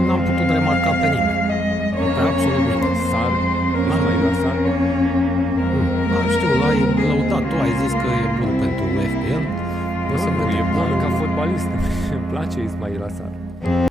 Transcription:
0.00 1.92 F2 medium
0.00 0.16 G#3 medium
0.00 1.08 C4 medium
0.00 0.17 C5 medium
0.16 1.93 G#3 medium
0.16 1.51 F5 loud
1.07 1.97 G#3 medium
1.49 1.95 D#5 medium
1.95 5.54 F2 medium
1.95 2.40 A#3 medium
1.95 2.86 C#4 medium
1.95 2.83 C#5 medium
2.41 2.87 A#3 medium
2.81 3.31 A#3 medium
2.81 3.77 C4 medium
2.81 3.76 C5 medium
3.30 3.74 G#3 medium
3.75 4.23 A#3 medium
3.75 4.21 C#4 medium
3.75 4.67 A#4 medium
4.20 4.67 C4 medium
4.20 5.58 C#4 medium
4.65 5.60 A#3 medium
4.65 5.12 C#5 medium
5.56 6.50 F2 medium
5.56 6.50 G#3 medium
5.56 6.06 C4 medium
5.56 6.98 A#4 loud
6.04 6.52 A#3 medium
6.50 7.45 D#2 medium
6.50 6.99 G3 medium
6.50 7.43 C4 medium
6.97 7.43 G#3 medium
6.97 7.45 G#4 medium
7.42 8.43 C#2 medium
7.42 7.91 A#3 medium
7.42 7.91 C#4 medium
7.42 8.42 F4 medium
7.91 8.42 A#3 medium
7.91 8.44 A#3 medium
8.41 9.49 C2 medium
8.41 8.94 C4 medium
8.41 9.48 E4 medium
8.93 9.45 A#3 medium
8.93 9.49 C4 medium
9.46 13.42 F2 medium
9.46 13.08 G#3 medium
9.46 13.43 G#3 medium
9.46 12.60 F4 medium
13.62 13.88 F2 medium
13.62 13.88 C4 loud
13.62 13.72 G#4 medium

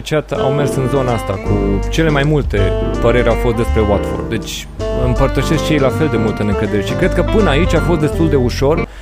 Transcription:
0.34 1.41 G1 medium
0.34 0.75 A3 medium
0.34 0.75 A4 medium
0.34 open hi-hat soft
0.58 1.06 C3 medium
0.58 1.06 F3 medium
0.58 1.06 A#3 medium
0.58 1.07 E4 medium
0.58 1.06 G4 medium
0.72 1.10 D4 medium
0.72 1.10 D5 medium
0.72 closed hi-hat soft
0.96 open hi-hat soft
1.08 1.32 C4 medium
1.08 1.33 C5 medium
1.08 closed hi-hat soft
1.33 2.05 A#3 medium
1.33 2.05 A#4 medium
1.33 open hi-hat soft
1.45 2.53 G1 medium
1.45 1.67 D3 medium
1.45 1.68 G3 medium
1.45 1.68 C4 medium
1.45 1.68 F4 soft
1.45 1.68 A4 medium
1.45 open hi-hat soft
1.82 closed hi-hat soft
1.95 snare soft
2.07 2.19 E3 medium
2.07 2.19 A3 medium
2.07 2.19 D4 medium
2.07 2.19 G4 medium
2.07 2.19 A#4 medium
2.07 snare soft
2.20 open hi-hat soft
2.44 kick soft
2.56 3.51 G1 medium
2.56 2.96 A3 medium
2.56 2.95 A4 medium
2.56 open hi-hat soft
2.82 3.29 C3 medium
2.82 3.29 F3 soft
2.82 3.29 A#3 medium
2.82 3.29 E4 soft
2.82 3.29 G4 medium
2.94 3.29 D4 medium
2.94 3.28 D5 medium
2.94 closed hi-hat soft
3.18 open hi-hat soft
3.28 3.56 A#3 medium
3.28 3.54 A#4 medium
3.28 closed hi-hat soft
3.53 3.66 F1 medium
3.53 4.29 C4 medium
3.53 4.29 C5 medium
3.67 4.75 D2 medium
3.67 open hi-hat soft
3.92 4.40 E3 medium
3.92 4.40 D4 medium
3.92 4.41 G4 medium
3.92 4.40 A4 medium
3.92 4.41 A#4 medium
4.05 open hi-hat soft
4.42 closed hi-hat soft
4.78 5.86 G1 medium
4.78 5.15 A3 medium
4.78 5.14 A4 medium
4.78 snare soft
4.78 open hi-hat soft
5.03 kick soft
5.16 5.52 D4 medium
5.16 5.51 D5 medium
5.16 closed hi-hat soft
5.40 5.88 D3 medium
5.40 5.88 G3 medium
5.40 5.88 C4 medium
5.40 5.89 F4 soft
5.40 5.89 A4 medium
5.40 open hi-hat soft
5.53 5.78 C4 medium
5.53 5.76 C5 medium
5.53 closed hi-hat soft
5.65 snare soft
5.77 6.49 A#3 medium
5.77 6.48 A#4 medium
5.77 snare soft
5.89 6.73 G1 medium
5.89 open hi-hat soft
6.15 6.27 D3 medium
6.15 6.27 G3 medium
6.15 6.27 C4 medium
6.15 6.27 F4 soft
6.15 6.27 A4 medium
6.27 closed hi-hat soft
6.52 6.65 A3 medium
6.52 6.63 A4 medium
6.52 kick soft
6.52 open hi-hat soft
6.64 6.91 G3 medium
6.64 6.90 G4 medium
6.64 open hi-hat soft
6.76 6.87 A1 medium
6.88 7.00 G#1 medium
6.88 7.01 D3 medium
6.88 7.01 G3 medium
6.88 7.01 C4 medium
6.88 7.27 D4 medium
6.88 7.01 F4 medium
6.88 7.01 C5 medium
6.88 7.26 D5 medium
6.88 snare soft
7.00 7.96 G1 medium
7.00 open hi-hat soft
7.26 7.39 E4 medium
7.26 7.38 E5 medium
7.39 7.62 D4 medium
7.39 7.63 D5 medium
7.39 snare soft
7.39 closed hi-hat soft
7.63 7.77 C4 medium
7.63 7.76 C5 medium
7.63 kick soft
7.63 open hi-hat soft
7.76 7.98 D3 medium
7.76 7.98 G3 soft
7.76 8.04 A#3 medium
7.76 7.98 C4 soft
7.76 7.99 F4 soft
7.76 7.99 A4 medium
7.76 8.03 A#4 medium
7.76 closed hi-hat soft
8.00 8.11 G1 medium
8.00 8.15 A3 medium
8.00 8.15 A4 medium
8.00 open hi-hat soft
8.12 8.84 F1 medium
8.12 8.51 G3 medium
8.12 8.51 G4 medium
8.12 open hi-hat soft
8.49 closed hi-hat soft
8.74 8.84 A#2 medium
8.74 8.84 D3 medium
8.74 8.84 G3 medium
8.74 8.84 A#3 medium
8.74 8.84 C4 medium
8.74 8.84 F4 medium
8.74 8.84 A4 medium

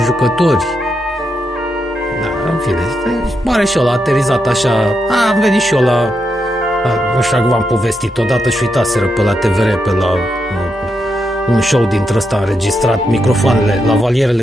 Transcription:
0.00 0.89 D#3 soft
0.00 0.89 F4 soft
0.00 0.63 D5 medium
0.00 1.15 A5 soft
0.61 0.83 C5 medium
0.81 1.20 D#5 medium
1.18 3.45 D3 medium
1.18 3.45 F4 soft
1.18 1.58 D5 medium
1.18 3.25 A#5 soft
1.56 1.95 A#4 medium
1.95 2.35 C5 medium
2.33 2.73 D5 medium
2.71 3.31 A#4 medium
3.49 5.79 G3 medium
3.49 5.84 G4 medium
3.49 4.68 D5 medium
3.49 5.79 A#5 soft
4.67 5.24 A#5 medium
5.25 5.83 A5 medium
5.82 7.85 F3 medium
5.82 7.89 A4 medium
5.82 6.63 G5 medium
5.82 8.16 C6 medium
6.62 7.97 F5 medium
8.15 9.36 A#2 medium
8.15 9.35 F4 soft
8.15 8.57 D#5 medium
8.15 9.91 A#5 medium
8.56 8.97 D5 medium
8.95 9.33 C5 medium
9.33 10.56 D3 medium
9.33 10.17 G4 soft
9.33 9.75 A#4 medium
9.74 10.17 D5 medium
10.15 10.57 F#4 medium
10.15 10.55 A4 soft
10.15 10.55 C6 soft
10.55 12.80 G3 soft
10.55 12.80 G4 soft
10.55 12.63 G4 medium
10.55 12.59 A#5 soft
12.63 13.01 F4 medium
12.63 12.95 A4 medium
12.63 13.01 A5 medium
12.97 13.04 A4 soft
13.04 13.37 G1 medium
13.04 13.37 G2 soft
13.04 14.01 A#3 soft
13.04 14.01 D4 medium
13.04 14.01 D4 soft
13.04 14.01 G4 medium
13.04 14.01 G5 medium
13.44 13.58 G3 soft
13.44 13.52 A#3 soft
13.44 13.52 D4 soft
13.44 13.59 D4 soft
13.44 13.58 A#5 soft
13.85 14.00 G3 soft
13.85 13.93 A#3 soft
13.85 13.93 D4 soft
13.85 14.00 D4 soft
13.85 14.00 A#5 soft

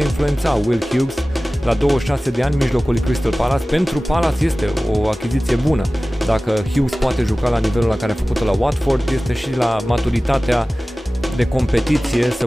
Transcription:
0.00 12.42 B3 medium
0.00 12.42 F#4 medium
0.00 12.42 G#4 medium
0.00 1.52 C#5 loud
0.00 snare medium
0.00 closed hi-hat medium
0.06 snare medium
0.06 closed hi-hat medium
0.10 0.62 G#1 loud
0.10 kick loud
0.10 closed hi-hat medium
0.19 snare medium
0.28 snare medium
0.28 closed hi-hat medium
0.37 snare soft
0.46 snare loud
0.46 open hi-hat medium
0.55 snare soft
0.64 closed hi-hat medium
0.73 snare soft
0.82 snare loud
0.82 closed hi-hat medium
0.91 snare loud
0.91 closed hi-hat medium
1.00 closed hi-hat medium
1.09 snare soft
1.18 1.37 C#2 medium
1.18 snare loud
1.18 closed hi-hat medium
1.36 1.52 F#1 medium
1.36 snare loud
1.36 closed hi-hat medium
1.45 snare loud
1.45 closed hi-hat medium
1.54 2.06 G#1 loud
1.54 4.40 A#4 loud
1.54 kick loud
1.54 closed hi-hat medium
1.63 snare soft
1.71 snare medium
1.71 closed hi-hat medium
1.81 snare medium
1.89 snare loud
1.89 closed hi-hat medium
1.99 closed hi-hat soft
2.07 kick loud
2.07 closed hi-hat medium
2.17 snare soft
2.25 closed hi-hat medium
2.35 snare medium
2.43 2.60 B1 medium
2.43 closed hi-hat medium
2.53 closed hi-hat soft
2.61 2.96 F#1 loud
2.61 snare loud
2.61 closed hi-hat medium
2.71 snare soft
2.79 kick loud
2.79 closed hi-hat medium
2.97 3.50 G#1 loud
2.97 kick loud
2.97 closed hi-hat medium
3.06 snare medium
3.15 snare medium
3.15 closed hi-hat medium
3.25 snare soft
3.33 snare loud
3.33 open hi-hat medium
3.42 snare soft
3.51 kick loud
3.51 closed hi-hat medium
3.60 snare soft
3.69 snare medium
3.69 closed hi-hat medium
3.79 snare soft
3.87 snare loud
3.87 closed hi-hat medium
3.97 closed hi-hat soft
4.05 closed hi-hat medium
4.14 kick loud
4.23 4.39 B1 loud
4.23 snare loud
4.23 closed hi-hat medium
4.32 snare soft
4.41 4.94 G#1 loud
4.41 7.27 B4 medium
4.41 kick loud
4.41 closed hi-hat medium
4.50 snare soft
4.59 snare medium
4.59 closed hi-hat medium
4.68 snare medium
4.77 snare loud
4.77 closed hi-hat medium
4.86 closed hi-hat soft
4.95 kick loud
4.95 closed hi-hat medium
5.04 snare soft
5.13 closed hi-hat medium
5.22 snare medium
5.31 5.47 B1 medium
5.31 closed hi-hat medium
5.40 closed hi-hat soft
5.49 5.83 F#1 loud
5.49 snare loud
5.49 closed hi-hat medium
5.58 snare soft
5.67 kick loud
5.67 closed hi-hat medium
5.85 6.37 G#1 loud
5.85 kick loud
5.85 closed hi-hat medium
5.94 snare medium
6.03 snare medium
6.03 closed hi-hat medium
6.12 snare soft
6.21 snare loud
6.21 open hi-hat medium
6.30 snare soft
6.39 closed hi-hat medium
6.48 snare soft
6.57 closed hi-hat medium
6.66 kick loud
6.75 closed hi-hat medium
6.93 snare loud
6.93 closed hi-hat medium
7.02 snare loud
7.02 closed hi-hat medium
7.10 7.27 B1 medium
7.10 snare loud
7.10 closed hi-hat medium
7.20 closed hi-hat soft
7.28 7.81 G#1 loud
7.28 10.15 A#4 medium
7.28 kick loud
7.28 closed hi-hat medium
7.38 snare soft
7.46 snare medium
7.46 closed hi-hat medium
7.56 snare medium
7.64 snare loud
7.64 closed hi-hat medium
7.74 closed hi-hat soft
7.82 kick loud
7.82 closed hi-hat medium
7.91 snare soft
8.00 closed hi-hat medium
8.09 snare medium
8.18 8.34 B1 medium
8.18 closed hi-hat medium
8.27 closed hi-hat soft
8.36 8.71 F#1 loud
8.36 snare loud
8.36 closed hi-hat medium
8.45 snare soft
8.54 kick loud
8.54 closed hi-hat medium
8.72 9.25 G#1 loud
8.72 kick loud
8.72 closed hi-hat medium
8.81 snare medium
8.90 snare medium
8.90 closed hi-hat medium
8.99 snare soft
9.08 snare loud
9.08 open hi-hat medium
9.17 snare soft
9.26 kick loud
9.26 closed hi-hat medium
9.35 snare soft
9.44 snare soft
9.44 closed hi-hat medium
9.53 snare soft
9.62 snare loud
9.62 closed hi-hat medium
9.71 closed hi-hat soft
9.80 closed hi-hat medium
9.89 kick loud
9.98 10.14 B1 medium
9.98 snare loud
9.98 closed hi-hat medium
10.07 snare soft
10.16 10.68 G#1 loud
10.16 12.42 C#5 medium
10.16 kick loud
10.16 closed hi-hat medium
10.25 snare soft
10.34 snare medium
10.34 closed hi-hat medium
10.43 snare medium
10.52 snare loud
10.52 closed hi-hat medium
10.61 closed hi-hat soft
10.70 kick loud
10.70 closed hi-hat medium
10.79 snare soft
10.88 closed hi-hat medium
10.97 snare medium
11.05 11.22 B1 medium
11.05 closed hi-hat medium
11.15 closed hi-hat soft
11.23 11.58 F#1 loud
11.23 snare loud
11.23 closed hi-hat medium
11.33 snare soft
11.41 kick loud
11.41 closed hi-hat medium
11.59 12.12 G#1 loud
11.59 kick loud
11.59 closed hi-hat medium
11.69 snare medium
11.77 snare loud
11.77 closed hi-hat medium
11.87 snare loud
11.87 closed hi-hat medium
11.95 snare loud
11.95 closed hi-hat medium
12.04 snare loud
12.04 closed hi-hat medium
12.13 snare loud
12.13 closed hi-hat medium
12.23 snare loud
12.23 closed hi-hat medium
12.31 snare loud
12.31 closed hi-hat medium

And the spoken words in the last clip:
influența Will Hughes la 26 de ani mijlocul lui Crystal Palace. Pentru Palace este o achiziție bună. Dacă Hughes poate juca la nivelul la care a făcut-o la Watford, este și la maturitatea de competiție să